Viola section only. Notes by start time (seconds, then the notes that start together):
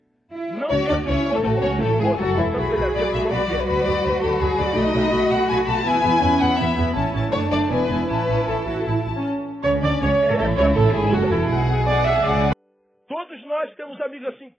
0.70 C#4
0.88 D4
1.06 C#4
1.34 A3
1.44 A3
1.63 C#4
1.82 A3
2.00 G#3
2.19 F#3
2.38 E3
2.57 F#3 F#4
2.75 F#3 F#4
2.94 F#3 F#4
3.13 F#3 F#4
3.31 F#3 F#4
3.49 F#3 F#4
3.67 F#3 F#4
3.86 F#3 F#4
4.04 F#3 F#4
4.23 F#3 F#4
4.40 F#3 F#4
4.58 F#3 F#4
4.76 A3 F#4
4.94 A3 F#4
5.12 A3 F#4
5.30 A3 F#4
5.49 A3 F#4
5.66 A3 F#4
5.85 B3 E4
6.03 B3 E4
6.21 B3 E4
6.40 B3 E4
6.58 B3 E4
6.76 B3 E4
6.94 C#4 E4
7.13 C#4 E4
7.32 A3 D4
7.51 A3 D4
7.70 B3 E4
7.89 B3 E4
8.08 C#4 E4
8.28 C#4 E4
8.47 E4
8.66 F#4
8.86 E4
9.16 C#4
9.63 C#5
9.82 D5
10.01 C#5
10.29 A4
10.38 A4
10.57 C#5
10.75 A4
10.94 G#4
11.13 F#4
11.30 E4
11.86 D5
12.04 E5
12.23 D5